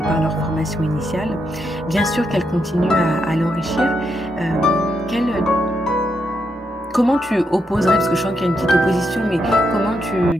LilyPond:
<<
  \new Staff \with { instrumentName = "Grand piano" } { \time 3/4 \key gis \minor \tempo 4 = 72 << { gis''2 <gis'' b'' dis''' gis''' ais'''>4 | \key b \minor e'''4 fis'''4 d'''4 | cis'''8 b''4 r8 <a'' d''' e''' fis'''>4 | e'''4 g'''4 e'''4 | } \\ { dis''2~ dis''8 r8 | e''4 fis''4 d''4 | cis''8 b'4 r4. | e''4 g''4 e''4 | } >> }
  \new Staff \with { instrumentName = "Grand piano" } { \time 3/4 \key gis \minor \tuplet 3/2 { gis,,8 dis,8 gis8 b8 dis'8 b8 gis8 dis,8 gis8 } | \key b \minor <b,, a cis' d' fis'>4 <b,, a cis' d' fis'>4 <b,, gis cis' e' fis'>4 | <b,, a d' e' fis'>2. | <c, fis b e' fis'>4 <c, fis b e' fis'>4 <ais,, eis ais d' a'>4 | }
>>